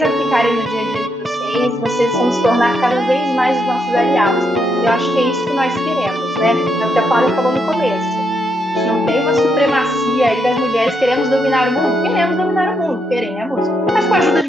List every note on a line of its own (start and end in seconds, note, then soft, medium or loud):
0.03 0.98 D3 medium
0.03 0.98 B3 medium
0.03 0.98 C#4 medium
0.03 0.98 A4 medium
0.03 0.66 C#5 medium
0.66 0.95 B4 medium
0.96 1.03 C#5 medium
1.26 1.54 D5 medium
1.53 2.01 C#3 medium
1.53 2.01 D3 medium
1.53 2.01 B3 medium
1.53 2.01 A4 medium
1.53 1.63 D5 medium
1.86 2.45 B4 medium
2.13 3.10 F#3 medium
2.13 3.10 D4 medium
2.13 3.10 E4 medium
2.13 2.21 G4 medium
2.21 3.14 G#4 medium
2.46 2.74 D5 medium
2.75 2.90 D5 medium
2.91 4.30 G#4 medium
3.94 4.23 F#3 medium
3.94 4.25 D4 medium
3.94 4.25 E4 medium
3.94 4.24 G#4 medium
4.24 4.49 F#3 medium
4.24 4.49 A#3 medium
4.24 4.49 C4 medium
4.24 4.49 F4 medium
4.24 4.49 G#4 medium
4.24 4.56 F5 loud
4.55 4.79 F#3 medium
4.55 4.79 A#3 medium
4.55 4.79 C4 medium
4.55 4.79 F4 medium
4.55 4.79 G#4 medium
4.55 4.87 D#5 medium
4.85 5.79 F3 medium
4.85 5.80 B3 medium
4.85 5.80 C#4 medium
4.85 5.80 D4 medium
4.85 5.80 A4 medium
4.85 5.30 C#5 medium
5.30 5.42 B4 medium
5.47 5.77 B4 medium
5.77 6.07 C#5 medium
6.07 6.34 D5 loud
6.35 6.42 E3 medium
6.35 6.83 B3 medium
6.35 6.83 C#4 medium
6.35 6.83 D4 medium
6.35 6.83 A4 medium
6.35 6.67 D5 medium
6.42 6.86 F3 medium
6.67 7.29 C#5 loud
6.95 7.19 F3 medium
6.95 7.19 B3 medium
6.95 7.19 C#4 medium
6.95 7.20 D4 medium
6.95 7.20 A4 medium
7.25 8.20 F#3 medium
7.25 8.20 A3 medium
7.25 8.20 E4 medium
7.25 7.33 G4 medium
7.25 7.56 E5 medium
7.33 8.24 G#5 medium
7.57 7.72 E5 medium
7.73 9.11 A4 medium
8.75 9.06 F#3 medium
8.75 9.06 A3 medium
8.75 9.06 E4 medium
8.75 9.06 G#5 medium
9.05 9.30 D#3 medium
9.05 9.30 C4 medium
9.05 9.30 D4 medium
9.05 9.31 A#4 medium
9.05 9.35 F5 loud
9.36 9.60 D#3 medium
9.36 9.60 C4 medium
9.36 9.60 D4 medium
9.36 9.60 A#4 medium
9.36 9.68 D#5 medium
9.66 10.61 D3 medium
9.66 10.61 B3 medium
9.66 10.61 C#4 medium
9.66 10.61 A4 medium
9.66 10.27 C#5 loud
10.28 10.57 B4 medium
10.58 10.88 C#5 medium
10.88 13.83 F#5 medium
11.16 11.64 D3 medium
11.16 11.64 B3 medium
11.16 11.64 C#4 medium
11.16 11.64 A4 medium
11.76 12.73 F#3 medium
11.76 12.73 D4 medium
11.76 12.73 E4 medium
11.76 11.83 F#4 medium
11.84 12.76 G#4 loud
13.56 13.85 F#3 medium
13.56 13.87 D4 medium
13.56 13.87 E4 medium
13.56 13.86 G#4 medium
13.86 14.11 F#3 medium
13.86 14.11 A#3 medium
13.86 14.11 C4 medium
13.86 14.11 F4 medium
13.86 14.11 G#4 loud
13.86 14.16 F#5 loud
14.16 14.40 F#3 medium
14.16 14.40 A#3 medium
14.16 14.40 C4 medium
14.16 14.41 F4 medium
14.16 14.41 G#4 medium
14.16 14.42 F5 loud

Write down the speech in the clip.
aplicarem no dia a dia de vocês, vocês vão se tornar cada vez mais os nossos aliados. Eu acho que é isso que nós queremos, né? É o que a Cláudia falou no começo. Gente não tem uma supremacia aí das mulheres, queremos dominar o mundo? Queremos dominar o mundo, queremos. Mas com a ajuda de